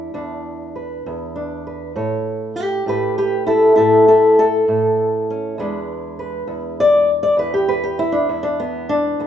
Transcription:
0.00 0.13 E2 medium
0.00 0.13 D4 soft
0.00 0.75 E4 medium
0.14 1.05 E2 medium
0.14 1.34 D4 soft
0.76 1.66 B4 soft
1.06 1.97 E2 medium
1.36 1.93 D4 soft
1.67 1.93 B4 soft
1.96 2.85 A2 medium
1.96 2.56 C#5 soft
2.56 2.87 G4 medium
2.56 2.87 B4 medium
2.86 3.77 A2 medium
2.86 3.17 G4 medium
2.86 3.17 B4 medium
3.18 3.47 G4 medium
3.18 3.46 B4 medium
3.47 3.74 E4 medium
3.47 3.76 A4 medium
3.76 4.67 A2 medium
3.76 4.07 E4 medium
3.76 4.07 A4 medium
4.08 4.38 E4 medium
4.08 4.38 A4 medium
4.39 5.59 A4 loud
4.68 5.59 A2 medium
5.30 5.56 C#4 soft
5.58 6.47 E2 medium
5.58 9.17 G#3 medium
5.58 8.12 D4 medium
5.58 6.19 B4 medium
6.19 6.80 B4 medium
6.47 7.37 E2 medium
6.80 7.10 D5 loud
7.23 7.39 D5 medium
7.37 8.29 E2 medium
7.37 7.54 B4 medium
7.54 7.69 G4 medium
7.68 7.84 B4 medium
7.84 7.99 G4 medium
7.99 8.14 E4 loud
8.12 8.29 D4 medium
8.29 9.19 E2 medium
8.29 8.45 E4 medium
8.43 8.59 D4 medium
8.60 8.90 B3 medium
8.89 9.27 D4 loud
9.20 9.27 E2 medium
9.20 9.27 B3 medium

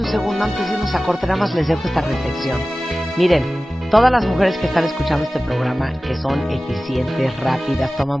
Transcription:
0.03 0.22 B1 loud
0.03 2.08 F#3 medium
0.03 2.09 B3 medium
0.03 0.25 D#4 medium
0.03 2.09 D#4 medium
0.03 1.44 F#4 medium
0.03 0.18 A4 medium
0.03 2.10 A4 medium
0.03 0.17 C#5 medium
0.03 1.44 F#5 loud
0.18 muted clean electric guitar stroke soft
0.30 0.44 D#4 medium
0.30 0.44 A4 medium
0.30 0.43 B4 medium
0.44 0.52 B1 medium
0.44 0.55 D#4 medium
0.44 0.56 A4 medium
0.44 0.57 C#5 medium
0.56 0.76 D#4 medium
0.56 0.70 A4 medium
0.56 0.69 B4 medium
0.70 muted clean electric guitar stroke medium
0.82 1.00 C#2 loud
0.82 muted clean electric guitar stroke soft
0.96 1.12 D#4 soft
0.96 1.11 A4 medium
0.96 1.11 B4 medium
1.22 1.31 B1 loud
1.22 muted clean electric guitar stroke soft
1.34 1.52 B2 medium
1.34 1.55 D#4 medium
1.34 1.48 A4 medium
1.34 1.47 B4 loud
1.48 1.60 E3 medium
1.48 1.60 E4 medium
1.48 muted clean electric guitar stroke soft
1.60 1.78 D#2 medium
1.60 1.69 F#3 medium
1.60 1.69 F#4 medium
1.69 1.78 G#3 medium
1.69 1.78 G#4 medium
1.74 1.86 A3 medium
1.74 muted clean electric guitar stroke medium
1.78 1.87 A4 medium
1.86 2.04 B1 medium
1.86 1.95 B3 medium
1.86 2.06 D#4 medium
1.86 2.00 A4 medium
1.86 1.96 B4 medium
1.86 1.99 B4 medium
1.96 2.04 C#4 medium
1.96 2.04 C#5 medium
2.00 2.13 D#5 medium
2.00 muted clean electric guitar stroke soft
2.05 2.13 D#4 medium
2.11 2.30 C#2 medium
2.11 4.16 E3 medium
2.11 4.17 B3 medium
2.11 4.17 C#4 medium
2.11 2.33 E4 medium
2.11 3.92 E4 medium
2.11 2.20 G4 medium
2.11 2.26 G#4 medium
2.11 2.25 B4 medium
2.11 3.91 E5 loud
2.20 4.21 G#4 medium
2.26 muted clean electric guitar stroke soft
2.39 muted clean electric guitar stroke soft
2.52 2.61 C#2 medium
2.52 2.63 E4 medium
2.52 2.64 G#4 medium
2.52 2.64 B4 medium
2.65 muted clean electric guitar stroke soft
2.79 muted clean electric guitar stroke soft
2.90 3.09 E2 medium
2.90 3.10 E4 medium
2.90 3.03 G#4 medium
2.90 3.02 B4 medium
3.04 muted clean electric guitar stroke soft
3.16 muted clean electric guitar stroke soft
3.29 3.39 C#2 medium
3.29 3.41 E4 medium
3.29 3.42 G#4 medium
3.29 3.42 B4 medium
3.42 3.61 C#3 medium
3.42 3.59 E4 medium
3.42 3.56 G#4 medium
3.42 3.55 B4 medium
3.56 muted clean electric guitar stroke soft
3.68 3.87 E2 medium
3.68 muted clean electric guitar stroke soft
3.81 3.94 E4 soft
3.81 3.94 G#4 medium
3.81 3.95 B4 medium
3.95 4.13 A1 medium
3.95 4.15 E4 medium
3.95 4.08 G#4 medium
3.95 4.07 B4 medium
4.09 muted clean electric guitar stroke soft
4.19 4.39 B1 loud
4.19 6.25 F#3 medium
4.19 6.25 B3 medium
4.19 4.28 D4 medium
4.19 5.99 D#4 medium
4.19 4.41 D#4 medium
4.19 4.34 A4 medium
4.19 6.26 A4 medium
4.19 4.34 C#5 medium
4.19 5.99 D#5 medium
4.27 6.28 D#4 medium
4.35 muted clean electric guitar stroke soft
4.47 4.62 D#4 medium
4.47 4.61 A4 medium
4.47 4.61 B4 medium
4.61 4.70 B1 medium
4.61 4.71 D#4 medium
4.61 4.72 A4 medium
4.61 4.74 C#5 medium
4.73 4.93 D#4 medium
4.73 4.87 A4 medium
4.73 4.86 B4 medium
4.87 muted clean electric guitar stroke soft
4.98 5.17 C#2 loud
4.98 muted clean electric guitar stroke soft
5.12 5.23 D#4 soft
5.12 5.23 A4 medium
5.12 5.24 B4 medium
5.24 muted clean electric guitar stroke soft
5.38 5.48 B1 medium
5.38 muted clean electric guitar stroke soft
5.50 5.69 B2 medium
5.50 5.64 D#4 medium
5.50 5.63 A4 medium
5.50 5.62 B4 medium
5.64 5.80 D#4 medium
5.64 5.79 A4 medium
5.64 5.79 B4 medium
5.78 5.96 D#2 medium
5.90 muted clean electric guitar stroke soft
6.03 6.22 D#2 medium
6.03 6.23 D#4 medium
6.03 6.16 A4 medium
6.03 6.15 B4 medium
6.17 muted clean electric guitar stroke soft
6.28 6.57 E2 medium
6.28 8.03 E3 medium
6.28 8.03 B3 medium
6.28 6.49 D#4 medium
6.28 8.03 D#4 medium
6.28 6.43 G#4 medium
6.28 8.03 G#4 medium
6.28 6.42 B4 medium
6.28 8.03 D#5 medium
6.43 muted clean electric guitar stroke soft
6.56 muted clean electric guitar stroke soft
6.69 6.78 F#2 medium
6.69 6.81 D#4 medium
6.69 6.82 G#4 medium
6.69 6.82 B4 medium
6.82 muted clean electric guitar stroke soft
6.95 7.04 E2 loud
6.95 muted clean electric guitar stroke soft
7.07 7.25 E3 medium
7.07 7.28 D#4 medium
7.07 7.21 G#4 medium
7.07 7.21 B4 medium
7.22 muted clean electric guitar stroke soft
7.34 muted clean electric guitar stroke soft
7.34 muted fingered electric bass stroke soft
7.47 7.55 E3 medium
7.47 7.58 D#4 medium
7.47 7.59 G#4 medium
7.47 7.59 B4 medium
7.59 7.76 D#4 medium
7.59 7.73 G#4 medium
7.59 7.72 B4 medium
7.74 7.82 E2 medium
7.74 muted clean electric guitar stroke soft
7.85 muted clean electric guitar stroke soft
7.99 8.03 F#2 medium
7.99 8.03 G#4 medium
7.99 8.03 B4 medium

